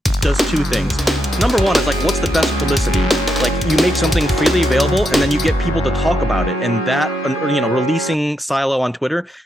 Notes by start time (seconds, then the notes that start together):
0.05 F#1 F#3 C#4 G#4, kick, closed hi-hat, ride, tambourine
0.14 closed hi-hat, tambourine
0.22 kick, closed hi-hat, ride
0.39 F#1, snare, closed hi-hat, ride, tambourine
0.56 closed hi-hat, ride
0.65 tambourine
0.73 closed hi-hat, ride, tambourine
0.90 C#2, kick, closed hi-hat, ride
0.99 snare, tambourine
1.07 snare, closed hi-hat, ride, tambourine
1.16 snare
1.24 closed hi-hat, ride
1.33 snare, tambourine
1.41 F#1, kick, closed hi-hat, ride, tambourine
1.50 snare, closed hi-hat, tambourine
1.58 kick, closed hi-hat, ride
1.66 snare
1.75 F#1, snare, closed hi-hat, ride, tambourine
1.92 closed hi-hat, open hi-hat
2.00 ride, tambourine
2.09 closed hi-hat, ride, tambourine
2.17 ride
2.26 C#2, kick, closed hi-hat, ride
2.34 tambourine
2.43 snare, closed hi-hat, ride, tambourine
2.60 closed hi-hat, ride
2.68 tambourine
2.77 F#1 F#4, kick, closed hi-hat, ride, tambourine
2.85 closed hi-hat, tambourine
2.94 kick, closed hi-hat, ride
3.11 F#1, snare, closed hi-hat, ride, tambourine
3.28 snare, closed hi-hat, ride
3.36 snare, ride, tambourine
3.40 snare, ride
3.44 closed hi-hat, ride, tambourine
3.61 C#2, kick, closed hi-hat, ride
3.70 snare, tambourine
3.78 snare, closed hi-hat, ride, tambourine
3.87 snare
3.95 closed hi-hat, ride
4.04 snare, tambourine
4.12 F#1, kick, closed hi-hat, ride, tambourine
4.21 snare, closed hi-hat, tambourine
4.29 kick, closed hi-hat, ride
4.38 snare
4.46 C#2, snare, closed hi-hat, ride, tambourine
4.63 open hi-hat
4.72 ride, tambourine
4.80 closed hi-hat, ride, tambourine
4.89 ride
4.97 F#1, kick, closed hi-hat, ride
5.06 tambourine
5.14 snare, closed hi-hat, ride, tambourine
5.22 kick
5.31 closed hi-hat, ride
5.39 tambourine
5.48 F#1 F#3 C#4 G#4, kick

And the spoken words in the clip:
does two things. Number one, it's like, what's the best publicity? Like, you make something freely available, and then you get people to talk about it, and that, you know, releasing Silo on Twitter